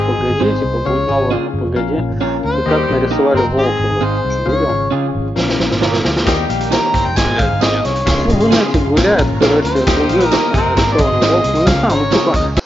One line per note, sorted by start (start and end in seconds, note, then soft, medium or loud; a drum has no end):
0.00 0.13 G#1 medium
0.00 0.59 G#2 medium
0.00 1.75 G#3 medium
0.00 0.17 C4 medium
0.00 0.31 C4 medium
0.00 0.86 C4 medium
0.00 0.84 D#4 medium
0.00 0.31 G#4 medium
0.00 0.45 G#4 medium
0.00 0.86 G#4 medium
0.00 0.16 C5 medium
0.00 0.31 D#5 medium
0.18 0.27 G#1 medium
0.29 0.38 G1 medium
0.40 0.58 G#1 medium
0.40 0.55 C4 medium
0.40 0.76 C4 medium
0.40 0.55 D#4 medium
0.40 0.76 G#4 medium
0.40 0.56 G#4 medium
0.40 0.76 C5 medium
0.40 0.89 C5 medium
0.64 0.81 C2 medium
0.85 1.04 C#2 loud
0.85 1.50 C#3 medium
0.85 2.65 F3 medium
0.85 1.03 C#4 medium
0.85 2.65 C#4 medium
0.85 2.65 F4 medium
0.85 1.04 G#4 medium
0.85 1.32 C#5 loud
0.85 1.04 F5 medium
1.08 1.35 G#1 medium
1.08 1.26 C#4 medium
1.08 1.26 G#4 medium
1.08 1.26 G#5 medium
1.31 1.45 C#4 medium
1.31 1.66 C#4 medium
1.31 1.46 F4 medium
1.31 1.66 G#4 medium
1.31 1.46 G#4 medium
1.31 1.66 F5 medium
1.54 1.62 G1 medium
1.65 1.74 F1 medium
1.76 1.93 A#1 loud
1.76 2.40 A#2 medium
1.76 3.56 A#3 medium
1.76 2.11 C#4 medium
1.76 2.11 A#4 medium
1.76 2.11 F5 medium
1.98 2.07 A#1 medium
2.10 2.19 G#1 medium
2.21 2.39 A#1 medium
2.21 2.56 C#4 medium
2.21 2.36 C#4 medium
2.21 2.36 F4 medium
2.21 2.56 A#4 medium
2.21 2.36 A#4 medium
2.21 2.56 F5 medium
2.44 2.62 D2 medium
2.44 3.09 C5 loud
2.66 2.84 D#2 loud
2.66 3.30 D#3 medium
2.66 4.46 D#3 medium
2.66 3.10 G3 loud
2.66 3.57 G3 medium
2.66 2.84 A#3 medium
2.66 4.46 D#4 medium
2.66 2.84 G4 medium
2.66 3.10 G4 loud
2.66 2.84 D#5 loud
2.88 3.16 A#1 medium
2.88 3.06 A#3 medium
2.88 3.06 G4 medium
2.88 3.06 D#5 medium
3.11 3.46 A#3 medium
3.11 3.30 A#3 medium
3.11 3.26 D#4 medium
3.11 3.47 G4 medium
3.11 3.26 G4 medium
3.11 3.27 A#4 medium
3.11 3.30 A#4 medium
3.11 3.46 D#5 medium
3.34 3.43 G1 medium
3.34 3.77 C4 medium
3.34 3.47 A#4 medium
3.34 3.77 C5 medium
3.45 3.57 F1 loud
3.57 3.74 G#1 loud
3.57 4.21 G#2 medium
3.57 5.36 G#3 medium
3.57 3.92 C4 medium
3.57 4.47 C4 medium
3.57 3.92 G#4 medium
3.57 4.05 G#4 medium
3.57 3.63 D5 medium
3.63 3.95 D#5 medium
3.79 3.88 G#1 medium
3.91 3.99 G1 medium
4.00 4.19 G#1 loud
4.00 4.36 C4 medium
4.00 4.16 C4 medium
4.00 4.16 D#4 medium
4.00 4.36 G#4 medium
4.00 4.17 G#4 medium
4.00 4.36 F5 medium
4.04 4.48 C5 medium
4.25 4.42 C2 medium
4.46 4.64 C#2 loud
4.46 5.10 C#3 medium
4.46 6.26 F3 medium
4.46 4.64 C#4 medium
4.46 6.26 C#4 medium
4.46 6.26 F4 medium
4.46 4.64 G#4 medium
4.46 4.90 C#5 loud
4.46 4.64 F5 medium
4.69 4.87 G#1 medium
4.69 4.87 C#4 medium
4.69 4.87 G#4 medium
4.69 4.87 F5 medium
4.91 5.10 C#3 medium
4.91 5.06 C#4 medium
4.91 5.27 C#4 medium
4.91 5.06 F4 medium
4.91 5.27 G#4 medium
4.91 5.07 G#4 medium
4.91 5.27 F5 medium
5.15 5.32 G#1 medium
5.36 5.55 A#1 medium
5.36 6.00 A#2 medium
5.36 6.27 A#3 medium
5.36 5.71 C#4 medium
5.36 5.71 A#4 medium
5.36 5.71 F5 medium
5.36 snare medium
5.49 snare medium
5.60 5.69 A#1 medium
5.60 snare medium
5.71 5.80 G#1 medium
5.71 snare medium
5.81 6.00 G1 medium
5.81 5.96 C#4 medium
5.81 5.96 F4 medium
5.81 5.97 A#4 medium
5.81 6.03 C#5 soft
5.81 6.03 A#5 medium
5.81 snare medium
5.93 snare medium
6.04 6.22 D2 medium
6.04 6.47 G#4 medium
6.04 6.47 F5 medium
6.04 snare medium
6.16 snare medium
6.25 6.44 D#2 loud
6.25 6.90 D#3 medium
6.25 8.06 D#3 medium
6.25 6.69 G3 loud
6.25 7.17 G3 medium
6.25 6.44 A#3 loud
6.25 7.17 A#3 medium
6.25 7.15 D#4 medium
6.25 6.44 G4 medium
6.25 6.69 G4 loud
6.25 7.16 A#4 medium
6.25 6.44 D#5 loud
6.25 7.16 G5 medium
6.25 kick loud
6.25 snare loud
6.25 closed hi-hat loud
6.25 tambourine medium
6.49 6.76 A#1 medium
6.49 6.67 A#3 medium
6.49 6.67 G4 medium
6.49 6.67 F5 medium
6.49 closed hi-hat medium
6.61 closed hi-hat medium
6.71 7.06 A#3 medium
6.71 6.90 A#3 medium
6.71 6.86 D#4 medium
6.71 7.06 G4 medium
6.71 6.86 G4 medium
6.71 6.90 A#4 medium
6.71 6.87 A#4 medium
6.71 7.06 C#5 medium
6.71 7.08 A#5 loud
6.71 snare loud
6.71 closed hi-hat medium
6.71 tambourine medium
6.93 7.03 G1 medium
6.93 7.36 C4 medium
6.93 7.36 C5 loud
6.93 kick medium
6.93 closed hi-hat medium
7.06 7.17 F1 medium
7.06 7.18 G5 medium
7.16 7.34 G#1 medium
7.16 7.81 G#2 medium
7.16 8.95 G#3 medium
7.16 7.22 B3 medium
7.16 8.06 C4 medium
7.16 8.05 D#4 medium
7.16 8.06 D#4 medium
7.16 7.52 G#4 medium
7.16 8.05 C5 medium
7.16 7.52 D#5 medium
7.16 8.05 G#5 medium
7.16 7.41 G#5 medium
7.16 kick medium
7.16 snare loud
7.16 closed hi-hat medium
7.16 tambourine medium
7.22 7.54 C4 medium
7.39 7.48 G#1 medium
7.39 7.65 F5 medium
7.39 kick medium
7.39 closed hi-hat medium
7.52 7.60 G1 medium
7.61 7.80 G#1 loud
7.61 7.76 C4 medium
7.61 7.97 C4 medium
7.61 7.76 D#4 medium
7.61 7.97 G#4 medium
7.61 7.77 G#4 medium
7.61 7.97 D#5 medium
7.61 7.87 D#5 medium
7.61 snare loud
7.61 closed hi-hat medium
7.61 tambourine medium
7.85 8.02 C2 medium
7.85 8.30 C#5 medium
7.85 snare soft
7.85 closed hi-hat medium
7.96 closed hi-hat medium
8.05 8.24 C#2 loud
8.05 8.70 C#3 medium
8.05 9.85 F3 medium
8.05 8.24 C#4 medium
8.05 9.85 C#4 medium
8.05 9.85 F4 medium
8.05 8.24 G#4 medium
8.05 8.95 G#4 medium
8.05 8.24 F5 medium
8.05 8.95 F5 medium
8.05 8.95 C6 medium
8.05 kick loud
8.05 snare loud
8.05 closed hi-hat loud
8.05 tambourine medium
8.29 8.55 G#1 medium
8.29 8.47 C#4 medium
8.29 8.47 G#4 medium
8.29 8.47 D#5 medium
8.29 closed hi-hat medium
8.40 closed hi-hat medium
8.51 8.66 C#4 medium
8.51 8.87 C#4 medium
8.51 8.66 F4 medium
8.51 8.67 G#4 medium
8.51 8.87 G#4 medium
8.51 8.87 F5 medium
8.51 snare loud
8.51 closed hi-hat medium
8.51 tambourine medium
8.74 8.83 G1 loud
8.74 kick medium
8.74 closed hi-hat medium
8.85 8.94 F1 medium
8.96 9.14 A#1 loud
8.96 9.60 A#2 medium
8.96 9.86 A#3 medium
8.96 9.02 C4 medium
8.96 9.85 F4 medium
8.96 9.32 A#4 medium
8.96 9.85 C#5 medium
8.96 9.31 F5 medium
8.96 9.85 A#5 medium
8.96 kick medium
8.96 snare loud
8.96 closed hi-hat medium
8.96 tambourine medium
9.02 9.34 C#4 medium
9.18 9.28 A#1 medium
9.18 kick medium
9.18 closed hi-hat medium
9.30 9.39 G#1 medium
9.41 9.59 A#1 medium
9.41 9.48 C4 medium
9.41 9.56 C#4 medium
9.41 9.56 F4 medium
9.41 9.56 A#4 medium
9.41 9.77 A#4 medium
9.41 9.77 F5 medium
9.41 snare loud
9.41 closed hi-hat medium
9.41 tambourine medium
9.47 9.79 C#4 medium
9.64 9.82 D2 medium
9.64 10.26 C5 medium
9.64 closed hi-hat medium
9.76 closed hi-hat medium
9.87 10.04 D#2 loud
9.87 10.50 D#3 medium
9.87 10.29 G3 loud
9.87 10.76 G3 medium
9.87 10.04 A#3 medium
9.87 10.76 A#3 medium
9.87 11.65 D#4 medium
9.87 10.29 G4 loud
9.87 10.04 G4 medium
9.87 10.76 G4 medium
9.87 10.75 A#4 medium
9.87 10.05 D#5 medium
9.87 10.75 G5 medium
9.87 10.75 D#6 medium
9.87 kick loud
9.87 snare loud
9.87 closed hi-hat loud
9.87 tambourine medium
10.09 10.35 A#1 medium
10.09 10.27 A#3 medium
10.09 10.27 G4 medium
10.09 10.27 F5 medium
10.09 closed hi-hat medium
10.20 closed hi-hat medium
10.26 10.51 A#4 medium
10.31 10.66 A#3 medium
10.31 10.50 A#3 medium
10.31 10.46 D#4 medium
10.31 10.66 G4 medium
10.31 10.47 G4 medium
10.31 10.50 A#4 medium
10.31 10.47 A#4 medium
10.31 10.66 D#5 medium
10.31 snare loud
10.31 closed hi-hat medium
10.31 tambourine medium
10.54 10.63 G1 medium
10.54 10.98 C4 medium
10.54 10.90 A#4 medium
10.54 10.97 C5 medium
10.54 kick medium
10.54 closed hi-hat medium
10.66 10.77 F1 loud
10.76 10.94 G#1 loud
10.76 11.40 G#2 medium
10.76 12.55 G#3 medium
10.76 10.82 A#3 medium
10.76 11.66 C4 medium
10.76 11.12 G#4 medium
10.76 12.55 G#4 medium
10.76 11.65 G#4 medium
10.76 11.12 D#5 medium
10.76 11.66 D#5 medium
10.76 11.66 C6 medium
10.76 kick medium
10.76 snare loud
10.76 closed hi-hat medium
10.76 tambourine medium
10.82 11.14 C4 medium
10.92 11.02 D5 medium
10.98 11.08 G#1 medium
10.98 11.69 D#5 loud
10.98 kick medium
10.98 closed hi-hat medium
11.11 11.19 G1 medium
11.21 11.39 G#1 medium
11.21 11.27 B3 medium
11.21 11.36 C4 medium
11.21 11.36 D#4 medium
11.21 11.57 G#4 medium
11.21 11.37 G#4 loud
11.21 11.57 F5 medium
11.21 snare loud
11.21 closed hi-hat medium
11.21 tambourine medium
11.27 11.59 C4 medium
11.44 11.62 C2 medium
11.44 closed hi-hat medium
11.55 closed hi-hat soft
11.66 11.84 C#2 loud
11.66 12.30 C#3 medium
11.66 11.84 C#4 medium
11.66 12.57 C#4 medium
11.66 12.55 F4 medium
11.66 12.57 F4 medium
11.66 11.84 G#4 medium
11.66 12.55 C#5 medium
11.66 11.84 F5 loud
11.66 11.89 F5 loud
11.66 12.55 A#5 medium
11.66 kick loud
11.66 snare loud
11.66 closed hi-hat loud
11.66 tambourine medium
11.89 12.15 G#1 medium
11.89 12.07 C#4 medium
11.89 12.07 G#4 medium
11.89 12.07 C5 medium
11.89 12.31 C#5 loud
11.89 closed hi-hat medium
12.11 12.26 C#4 medium
12.11 12.47 C#4 medium
12.11 12.26 F4 medium
12.11 12.26 G#4 medium
12.11 12.47 G#4 medium
12.11 12.47 A#4 medium
12.11 snare loud
12.11 closed hi-hat medium
12.11 tambourine medium
12.34 12.42 D#2 medium
12.34 12.46 D#5 medium
12.34 kick medium
12.34 closed hi-hat medium
12.45 12.54 C#2 medium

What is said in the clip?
погоди, типа будет новое Ну погоди. И как нарисовали волка, вот, видел? Э, блять, нет. Ну, в инете гуляет, короче, уебично нарисованный волк. Ну, не знаю, ну, типа,